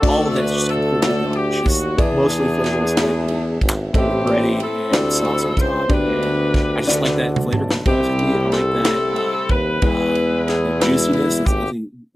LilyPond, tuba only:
\new Staff \with { instrumentName = "Tuba" } { \clef bass \time 6/8 \key d \mixolydian \tempo 4. = 61 d,2~ d,8 ees,8 | e,2~ e,8 gis,,8 | a,,4 r8 d,4 cis,8 | d,4. d,4 b,,8 |
c,2 r8 ees,8 | e,2~ e,8 gis,,8 | }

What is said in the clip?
All of that's just completely gone. It's just mostly flavorless white meat with breading and sauce on top. And I just like that flavor complexity. I like that uh, um, uh, that juiciness. I think